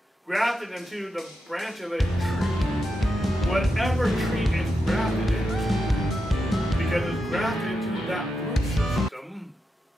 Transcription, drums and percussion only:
0.35 closed hi-hat
0.77 closed hi-hat
1.18 closed hi-hat
1.59 closed hi-hat
2.00 kick, closed hi-hat
2.21 closed hi-hat
2.41 snare, closed hi-hat
2.61 kick, closed hi-hat
2.83 closed hi-hat
3.03 kick, closed hi-hat
3.24 snare, closed hi-hat
3.44 kick, closed hi-hat
3.64 kick, closed hi-hat
3.85 closed hi-hat
4.05 snare, closed hi-hat
4.26 closed hi-hat
4.46 kick, closed hi-hat
4.67 closed hi-hat
4.87 snare, closed hi-hat
5.08 closed hi-hat
5.28 kick, closed hi-hat
5.49 closed hi-hat
5.69 snare, closed hi-hat
5.90 kick, closed hi-hat
6.11 closed hi-hat
6.31 kick, closed hi-hat
6.52 snare, closed hi-hat
6.72 kick, closed hi-hat
8.56 kick, crash
8.77 kick
8.97 snare, open hi-hat

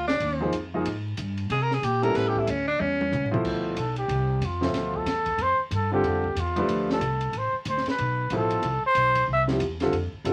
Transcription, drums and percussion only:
0.08 snare
0.20 ride
0.53 hi-hat pedal, ride
0.85 ride
1.17 hi-hat pedal, ride
1.37 ride
1.50 ride
1.71 snare
1.83 hi-hat pedal, ride
2.03 ride
2.15 snare, ride
2.35 kick
2.47 hi-hat pedal, ride
2.80 high tom
3.01 high tom
3.13 floor tom, hi-hat pedal
3.34 floor tom
3.45 kick, crash
3.76 hi-hat pedal, ride
3.96 ride
4.09 ride
4.42 hi-hat pedal, ride
4.62 snare
4.74 snare, ride
4.94 kick
5.06 snare, hi-hat pedal, ride
5.26 kick, ride
5.38 ride
5.71 hi-hat pedal, ride
6.04 ride
6.24 kick
6.36 hi-hat pedal, ride
6.56 ride
6.69 ride
6.90 snare
7.01 hi-hat pedal, ride
7.21 ride
7.33 ride
7.65 hi-hat pedal, ride
7.77 snare
7.86 snare, ride
7.98 ride
8.30 hi-hat pedal, ride
8.51 ride
8.63 ride
8.95 hi-hat pedal, ride
9.15 kick, ride
9.48 snare
9.60 hi-hat pedal, ride
9.80 snare, ride
9.93 ride
10.25 hi-hat pedal, ride

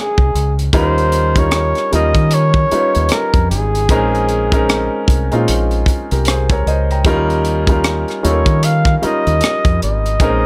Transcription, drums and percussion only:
0.18 kick
0.36 closed hi-hat
0.59 closed hi-hat
0.73 kick, closed hi-hat
0.98 closed hi-hat
1.12 closed hi-hat
1.36 kick, closed hi-hat
1.51 cross-stick, closed hi-hat
1.75 cross-stick, closed hi-hat
1.93 closed hi-hat
2.15 kick, closed hi-hat
2.31 closed hi-hat
2.54 kick
2.71 closed hi-hat
2.95 closed hi-hat
3.09 cross-stick, closed hi-hat
3.34 kick, closed hi-hat
3.51 closed hi-hat
3.75 closed hi-hat
3.89 kick, closed hi-hat
4.15 closed hi-hat
4.29 closed hi-hat
4.52 kick, closed hi-hat
4.69 cross-stick, closed hi-hat
5.08 kick, closed hi-hat
5.32 closed hi-hat
5.48 closed hi-hat
5.71 closed hi-hat
5.86 kick, closed hi-hat
6.11 closed hi-hat
6.25 cross-stick, closed hi-hat
6.50 kick, closed hi-hat
6.67 closed hi-hat
6.91 closed hi-hat
7.05 kick, closed hi-hat
7.30 closed hi-hat
7.45 closed hi-hat
7.67 kick, closed hi-hat
7.84 cross-stick, closed hi-hat
8.08 cross-stick, closed hi-hat
8.25 closed hi-hat
8.46 kick, closed hi-hat
8.63 closed hi-hat
8.85 kick, cross-stick
9.03 closed hi-hat
9.27 closed hi-hat
9.41 cross-stick, closed hi-hat
9.65 kick, closed hi-hat
9.82 closed hi-hat
10.06 closed hi-hat
10.20 kick, closed hi-hat

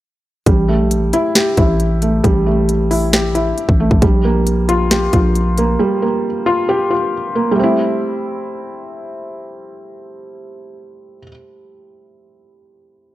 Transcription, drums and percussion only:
0.46 kick, closed hi-hat
0.91 closed hi-hat
1.13 closed hi-hat
1.35 snare, closed hi-hat
1.57 kick, closed hi-hat
1.80 closed hi-hat
2.02 closed hi-hat
2.24 kick, closed hi-hat
2.69 closed hi-hat
2.91 open hi-hat
3.13 snare, closed hi-hat
3.35 closed hi-hat
3.58 closed hi-hat
3.69 kick
3.91 kick
4.02 kick, closed hi-hat
4.47 closed hi-hat
4.69 closed hi-hat
4.91 snare, closed hi-hat
5.13 kick, closed hi-hat
5.35 closed hi-hat
5.58 closed hi-hat

